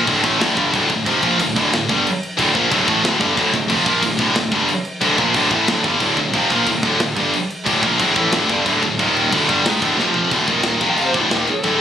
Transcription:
0.07 D1 D2 A2 D3, kick, crash
0.24 A1 A2 E3 A3, kick, crash
0.39 D1 D2 A2 D3, snare, crash
0.56 G1 G2 D3 G3, kick, crash
0.72 D1 D2 A2 D3, kick, crash
0.90 D1 D2 A2, kick, crash
1.06 F1 F2 C3 F3, kick, crash
1.23 A#1 A#2 F3 A#3, kick, crash
1.39 D1 D2 A2, kick, crash
1.56 D1 D2 A2 D3, kick, crash
1.73 D1 D2 A2, snare, crash
1.89 G1 G2 D3 G3, kick, crash
2.07 crash
2.23 crash
2.38 D1 D2 A2 D3, kick, crash
2.54 A#1 A#2 F3 A#3, kick, crash
2.70 D1 D2 A2 D3, kick, crash
2.86 A1 A2 E3 A3, kick, crash
3.02 D1 D2 A2 D3, snare, crash
3.18 G1 G2 D3 G3, kick, crash
3.34 D1 D2 A2 D3, kick
3.38 crash
3.53 D1 D2 A2, kick, crash
3.68 F1 F2 C3 F3, kick, crash
3.85 A#1 A#2 F3 A#3, kick, crash
4.02 D1 D2 A2, kick, crash
4.17 D1 D2 A2 D3, kick, crash
4.34 D1 D2 A2, snare, crash
4.51 G1 G2 D3 G3, kick, crash
4.69 crash
4.85 crash
5.01 D1 D2 A2 D3, kick, crash
5.18 A#1 A#2 F3 A#3, kick, crash
5.34 D1 D2 A2 D3, kick, crash
5.51 A1 A2 E3 A3, kick, crash
5.68 D1 D2 A2 D3, snare, crash
5.84 G1 G2 D3 G3, kick, crash
6.00 D1 D2 A2 D3, kick, crash
6.17 D1 D2 A2, kick, crash
6.33 F1 F2 C3 F3, kick, crash
6.50 A#1 A#2 F3 A#3, kick, crash
6.66 D1 D2 A2, kick, crash
6.83 D1 D2 A2 D3, kick, crash
7.00 D1 D2 A2, snare, crash
7.16 G1 G2 D3 G3, kick, crash
7.33 crash
7.50 crash
7.66 D1 D2 A2 D3, kick, crash
7.82 A#1 A#2 F3 A#3, kick, crash
7.99 D1 D2 A2 D3, kick, crash
8.16 A1 A2 E3 A3, kick, crash
8.32 D1 D2 A2 D3, snare, crash
8.49 G1 G2 D3 G3, kick, crash
8.66 D1 D2 A2 D3, kick, crash
8.82 D1 D2 A2, kick, crash
8.99 D#1 D#2 A#2 D#3, kick, crash
9.17 crash
9.32 D1 D2 A2 D3, kick, crash
9.49 G1 G2 D3 G3, kick, crash
9.64 G#1 G#2 D#3 G#3, snare, crash
9.82 D1 D2 A2 D3, kick, crash
9.97 F1 F2 C3 F3, snare
10.14 floor tom
10.31 D1 D2 A2 D3, kick, crash
10.48 D#1 D#2 A#2 D#3, kick, crash
10.63 snare, crash
10.80 F1 F2 C3 F3, kick, crash
10.90 G5
10.97 F5, crash
11.05 C5
11.13 D1 D2 A2 D3 G4, kick, crash
11.21 E4
11.30 D#1 D#2 A#2 D#3 F4, snare, crash
11.35 G4
11.43 A#4
11.47 G#4, crash
11.60 A4, crash
11.64 D1 D2 A2 D3, kick

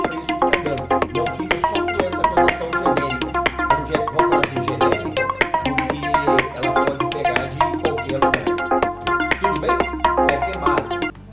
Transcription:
0.04 F1 F5, kick
0.29 G#1 F4, closed hi-hat, high conga
0.42 C4 F4 G#4, high woodblock
0.53 F4, finger snap, kick
0.66 F5, kick, high conga
0.78 closed hi-hat
0.90 C4 F4 G#4
1.02 kick, high conga, high woodblock
1.15 F4
1.26 D#1 F5, closed hi-hat
1.39 F1, high conga
1.51 F4, finger snap, kick
1.64 cowbell, high woodblock
1.75 F4, closed hi-hat, high conga
1.88 F5
2.00 F1, kick
2.12 F4, high conga
2.24 G#1, closed hi-hat, cowbell, high woodblock
2.37 C4 F4 G#4
2.48 F5, finger snap, kick, high conga
2.73 F4, closed hi-hat
2.85 C4 F4 G#4, high conga, high woodblock
2.97 F4, kick
3.10 F5
3.21 D#1, closed hi-hat, high conga
3.34 F1 F4
3.46 finger snap, kick, high woodblock
3.59 F4, high conga
3.70 F5, closed hi-hat, cowbell
3.95 F1 F4, kick, high conga
4.08 high woodblock
4.19 G#1 F4, closed hi-hat, cowbell
4.32 C4 F4 G#4 F5, high conga
4.43 finger snap, kick
4.56 F4, kick, closed hi-hat
4.68 closed hi-hat, high conga, high woodblock
4.81 C4 F4 G#4
4.92 F5, kick
5.05 high conga
5.17 C5, closed hi-hat
5.30 high woodblock
5.41 F4, finger snap, kick, high conga
5.54 F1, closed hi-hat, cowbell
5.65 C4, closed hi-hat
5.78 C4, finger snap, high conga
5.90 F1, kick, high conga
6.03 F4
6.14 G#1 F5, closed hi-hat, cowbell
6.27 C4 F4 G#4, high conga
6.39 F4, finger snap, kick, high woodblock
6.63 F4, closed hi-hat, high conga
6.76 C4 F4 G#4 F5
6.87 kick
7.00 F4, high conga, high woodblock
7.12 D#1, closed hi-hat
7.25 F1 F4
7.36 F5, finger snap, kick, high conga
7.60 F4, closed hi-hat, cowbell, high woodblock
7.73 high conga
7.85 F1 F4, kick
7.98 F5
8.09 G#1, closed hi-hat, high conga
8.22 C4 F4 G#4, high woodblock
8.34 finger snap, kick
8.47 F4, kick, high conga
8.58 F5, closed hi-hat
8.71 C4 F4 G#4
8.82 F4, kick, high conga, high woodblock
9.07 D#1 F4, closed hi-hat
9.20 F1 F5, high conga
9.31 finger snap, kick
9.44 F4, cowbell, high woodblock
9.56 closed hi-hat, high conga
9.69 F4
9.80 F1 F5, kick
9.93 high conga
10.04 G#1 F4, closed hi-hat, cowbell, high woodblock
10.17 C4 F4 G#4
10.29 F4, finger snap, kick, high conga
10.42 F5
10.53 closed hi-hat
10.66 F4, high conga, high woodblock
10.78 kick
10.90 F4
11.02 D#1 F5, closed hi-hat, high conga

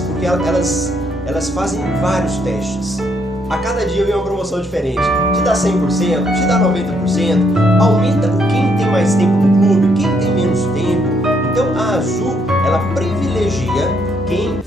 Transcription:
Already playing: B1 F#2 D3 F#3 A3 B3 C#4 D4 F#4 A4 B4 D5 F#5 A5 B5 D6
0.16 D4
0.39 C#4 B4 B5
0.62 B3
0.85 C#4
1.10 D4
1.35 C#4
1.60 B3
1.78 C2 F#5
1.83 C3 A#3 D4 E5
1.87 E4
2.98 A4 A5
3.50 B4 B5
4.97 D2 D5 D6
5.19 F#3
5.40 D4
5.62 F#3
5.83 B3
6.04 A3
6.25 B3 F#5 F#6
6.48 F#3
6.71 B3
6.92 F#3
7.14 D4
7.35 F#3
7.55 A2 E5 E6
7.77 G3
7.97 D4
8.18 G3
8.40 B3 G4 G5
8.61 A3
8.81 B3 A4 A5
9.02 G3
9.22 B3
9.43 G3
9.62 D4
9.82 G3
10.03 B2 B4 B5
10.24 B3
10.44 F#4
10.64 B3
10.84 D#4
11.04 C#4
11.24 D#4 D#5 D#6
11.44 B3
11.65 D#4
11.85 B3
12.07 F#4
12.28 B3
12.48 F#2 C#5 C#6
12.70 G#3
12.90 E4
13.10 G#3
13.30 B3
13.50 A3
13.68 B3 B4 B5
13.89 G#3
14.08 B3
14.27 G#3
14.46 E4

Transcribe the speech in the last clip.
porque elas, elas fazem vários testes. A cada dia vem uma promoção diferente. Te dá 100%, te dá 90%, aumenta o quem tem mais tempo no clube, quem tem menos tempo então a Azul, ela privilegia quem